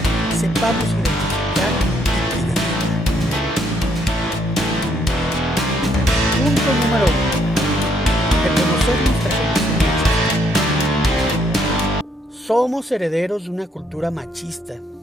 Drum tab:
CC |----------------|----------------|----------------|x---------------|
RD |x-x-x-x-x-x-x-x-|x-x-x-x-x-x-x-x-|x-x-x-x-x-x-x---|--x-x-x-x-x-x-x-|
SD |----o----o--o---|----o----o--o--o|----o-------o-o-|---oo-------o---|
FT |----------------|----------------|---------------o|----------------|
BD |o-------o-----o-|o-------o-----o-|o-------o-------|o-------o-------|

CC |----------------|x---------------|
RD |x-x-x-x-x-x-x-x-|--x-x-x-x-x-x-x-|
SD |----o----o--o---|----o----o--o---|
FT |----------------|----------------|
BD |o-o---o-o-----o-|o-------o-------|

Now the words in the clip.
sepamos identificar y prevenirla. Punto número uno. Reconocer nuestra condición machista. Somos herederos de una cultura machista